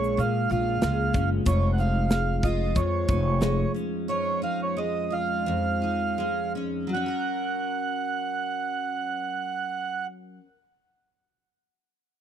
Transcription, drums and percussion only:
0.04 shaker medium
0.19 shaker medium
0.50 shaker soft
0.82 snare loud
0.82 shaker medium
1.14 kick loud
1.14 shaker soft
1.46 kick loud
1.46 shaker medium
1.79 shaker soft
2.10 snare loud
2.10 shaker medium
2.43 kick loud
2.43 shaker medium
2.76 kick loud
2.76 shaker medium
3.09 kick loud
3.09 shaker soft
3.42 snare loud
3.42 shaker medium
3.76 shaker soft

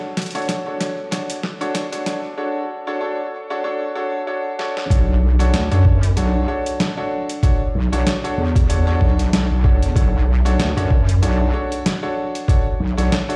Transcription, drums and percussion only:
0.17 snare medium
0.17 closed hi-hat medium
0.22 closed hi-hat medium
0.26 closed hi-hat soft
0.31 closed hi-hat soft
0.35 closed hi-hat soft
0.38 closed hi-hat soft
0.42 closed hi-hat soft
0.45 kick loud
0.45 snare medium
0.45 closed hi-hat soft
0.49 closed hi-hat medium
0.81 snare medium
0.81 closed hi-hat medium
1.11 kick medium
1.11 snare medium
1.11 closed hi-hat medium
1.30 closed hi-hat medium
1.43 snare medium
1.61 closed hi-hat soft
1.75 kick loud
1.75 snare medium
1.75 closed hi-hat medium
1.93 closed hi-hat medium
2.06 snare medium
2.06 closed hi-hat medium
4.59 snare medium
4.77 snare medium
4.90 kick loud
4.90 closed hi-hat medium
5.40 closed hi-hat medium
5.54 snare loud
5.54 closed hi-hat medium
5.72 cross-stick soft
5.72 closed hi-hat soft
5.85 kick loud
6.03 closed hi-hat medium
6.17 closed hi-hat medium
6.66 closed hi-hat medium
6.80 snare loud
6.80 closed hi-hat medium
7.29 closed hi-hat medium
7.43 kick loud
7.43 closed hi-hat medium
7.93 closed hi-hat medium
8.07 snare loud
8.07 closed hi-hat medium
8.25 closed hi-hat soft
8.56 kick loud
8.56 closed hi-hat medium
8.70 closed hi-hat medium
9.01 kick medium
9.19 closed hi-hat medium
9.33 snare loud
9.33 closed hi-hat medium
9.64 kick loud
9.83 closed hi-hat medium
9.96 kick loud
9.96 closed hi-hat medium
10.46 closed hi-hat medium
10.60 snare loud
10.60 closed hi-hat medium
10.78 cross-stick soft
10.78 closed hi-hat soft
10.91 kick loud
11.09 closed hi-hat medium
11.23 closed hi-hat medium
11.72 closed hi-hat medium
11.86 snare loud
11.86 closed hi-hat medium
12.35 closed hi-hat medium
12.48 kick loud
12.48 closed hi-hat medium
12.98 closed hi-hat medium
13.12 snare loud
13.12 closed hi-hat medium
13.30 closed hi-hat soft

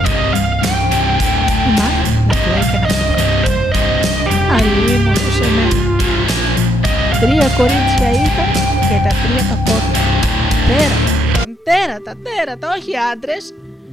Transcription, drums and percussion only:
0.06 kick loud
0.06 closed hi-hat medium
0.35 closed hi-hat medium
0.63 snare medium
0.63 closed hi-hat medium
0.92 closed hi-hat soft
1.20 kick medium
1.20 closed hi-hat medium
1.48 kick medium
1.48 closed hi-hat medium
1.77 snare loud
1.77 closed hi-hat medium
2.05 closed hi-hat medium
2.33 kick loud
2.33 closed hi-hat medium
2.62 closed hi-hat medium
2.90 snare loud
2.90 closed hi-hat medium
3.18 closed hi-hat medium
3.46 kick medium
3.46 closed hi-hat medium
3.75 kick medium
3.75 closed hi-hat medium
4.03 snare loud
4.03 closed hi-hat medium
4.31 closed hi-hat medium
4.59 kick loud
4.59 closed hi-hat medium
4.88 closed hi-hat medium
5.16 snare loud
5.16 closed hi-hat medium
5.43 closed hi-hat medium
5.71 kick medium
5.71 closed hi-hat medium
6.00 kick medium
6.00 closed hi-hat medium
6.28 snare loud
6.28 closed hi-hat medium
6.57 closed hi-hat medium
6.85 kick loud
6.85 closed hi-hat medium
7.14 closed hi-hat medium
7.41 snare loud
7.41 closed hi-hat medium
7.69 closed hi-hat medium
7.98 kick medium
7.98 closed hi-hat medium
8.13 snare soft
8.26 kick medium
8.26 closed hi-hat medium
8.54 snare loud
8.54 closed hi-hat medium
8.83 closed hi-hat medium
9.11 kick loud
9.11 closed hi-hat medium
9.39 closed hi-hat medium
9.67 snare loud
9.67 closed hi-hat medium
9.95 closed hi-hat medium
10.23 kick medium
10.23 closed hi-hat medium
10.51 kick medium
10.51 closed hi-hat medium
10.79 snare loud
10.79 closed hi-hat medium
11.07 closed hi-hat medium
11.35 kick loud
11.35 crash loud
11.35 crash medium

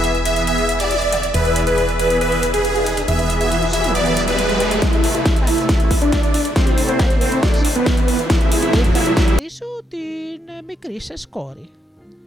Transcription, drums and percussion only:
0.04 closed hi-hat soft
0.15 closed hi-hat soft
0.25 closed hi-hat medium
0.36 closed hi-hat soft
0.47 closed hi-hat soft
0.58 closed hi-hat soft
0.69 closed hi-hat medium
0.80 closed hi-hat soft
0.91 closed hi-hat soft
1.02 closed hi-hat soft
1.13 closed hi-hat medium
1.23 closed hi-hat soft
1.34 closed hi-hat soft
1.45 closed hi-hat soft
1.56 closed hi-hat medium
1.67 closed hi-hat soft
1.78 closed hi-hat soft
1.89 closed hi-hat soft
1.99 closed hi-hat medium
2.10 closed hi-hat soft
2.21 closed hi-hat medium
2.32 closed hi-hat soft
2.43 closed hi-hat medium
2.54 closed hi-hat medium
2.65 closed hi-hat soft
2.76 closed hi-hat soft
2.86 closed hi-hat medium
2.97 closed hi-hat soft
3.08 closed hi-hat medium
3.19 closed hi-hat soft
3.30 closed hi-hat medium
3.41 closed hi-hat soft
3.52 closed hi-hat soft
3.62 closed hi-hat soft
3.73 closed hi-hat medium
3.84 closed hi-hat soft
3.95 closed hi-hat medium
4.06 closed hi-hat soft
4.17 closed hi-hat medium
4.28 closed hi-hat medium
4.39 closed hi-hat medium
4.49 closed hi-hat soft
4.60 closed hi-hat medium
4.71 closed hi-hat medium
4.82 kick loud
4.82 snare soft
4.82 closed hi-hat medium
4.93 closed hi-hat soft
5.04 open hi-hat loud
5.15 closed hi-hat medium
5.26 kick loud
5.26 snare soft
5.26 closed hi-hat medium
5.36 closed hi-hat medium
5.47 open hi-hat medium
5.58 closed hi-hat medium
5.69 kick loud
5.69 snare soft
5.69 closed hi-hat medium
5.80 closed hi-hat medium
5.91 kick medium
5.91 open hi-hat loud
6.02 closed hi-hat medium
6.12 kick loud
6.12 snare soft
6.12 closed hi-hat medium
6.23 closed hi-hat medium
6.34 open hi-hat medium
6.45 closed hi-hat medium
6.56 kick loud
6.56 snare medium
6.56 closed hi-hat medium
6.67 closed hi-hat soft
6.78 open hi-hat loud
6.89 closed hi-hat medium
6.99 kick loud
6.99 snare soft
6.99 closed hi-hat medium
7.10 closed hi-hat soft
7.21 open hi-hat medium
7.32 closed hi-hat medium
7.43 kick loud
7.43 snare medium
7.43 closed hi-hat medium
7.54 closed hi-hat soft
7.65 open hi-hat loud
7.76 closed hi-hat medium
7.86 kick loud
7.86 snare medium
7.86 closed hi-hat medium
7.97 closed hi-hat soft
8.08 open hi-hat medium
8.19 closed hi-hat medium
8.30 kick loud
8.30 snare medium
8.30 closed hi-hat medium
8.41 closed hi-hat soft
8.52 open hi-hat loud
8.62 closed hi-hat soft
8.73 kick loud
8.73 snare medium
8.73 closed hi-hat medium
8.84 closed hi-hat soft
8.95 open hi-hat loud
9.06 closed hi-hat soft
9.17 kick loud
9.17 snare medium
9.17 closed hi-hat medium
9.28 closed hi-hat soft

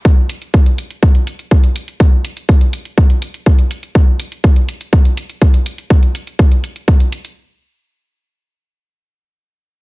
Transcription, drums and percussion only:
0.05 kick loud
0.05 closed hi-hat soft
0.29 closed hi-hat medium
0.42 closed hi-hat soft
0.54 kick loud
0.54 closed hi-hat soft
0.66 closed hi-hat soft
0.78 closed hi-hat medium
0.90 closed hi-hat soft
1.03 kick loud
1.03 closed hi-hat soft
1.15 closed hi-hat soft
1.27 closed hi-hat medium
1.39 closed hi-hat soft
1.51 kick loud
1.51 closed hi-hat soft
1.64 closed hi-hat soft
1.76 closed hi-hat medium
1.88 closed hi-hat soft
2.00 kick loud
2.00 closed hi-hat soft
2.25 closed hi-hat medium
2.37 closed hi-hat soft
2.49 kick loud
2.49 closed hi-hat soft
2.61 closed hi-hat soft
2.73 closed hi-hat medium
2.85 closed hi-hat soft
2.98 kick loud
2.98 closed hi-hat soft
3.10 closed hi-hat soft
3.22 closed hi-hat medium
3.34 closed hi-hat soft
3.46 kick loud
3.46 closed hi-hat soft
3.59 closed hi-hat soft
3.71 closed hi-hat medium
3.83 closed hi-hat soft
3.95 kick loud
3.95 closed hi-hat soft
4.20 closed hi-hat medium
4.32 closed hi-hat soft
4.44 kick loud
4.44 closed hi-hat soft
4.56 closed hi-hat soft
4.69 closed hi-hat medium
4.81 closed hi-hat soft
4.93 kick loud
4.93 closed hi-hat soft
5.05 closed hi-hat soft
5.17 closed hi-hat medium
5.30 closed hi-hat soft
5.42 kick loud
5.42 closed hi-hat soft
5.54 closed hi-hat soft
5.66 closed hi-hat medium
5.78 closed hi-hat soft
5.90 kick loud
5.90 closed hi-hat soft
6.03 closed hi-hat soft
6.15 closed hi-hat medium
6.27 closed hi-hat soft
6.39 kick loud
6.39 closed hi-hat soft
6.52 closed hi-hat soft
6.64 closed hi-hat medium
6.76 closed hi-hat soft
6.88 kick loud
6.88 closed hi-hat soft
7.00 closed hi-hat soft
7.12 closed hi-hat medium
7.25 closed hi-hat soft

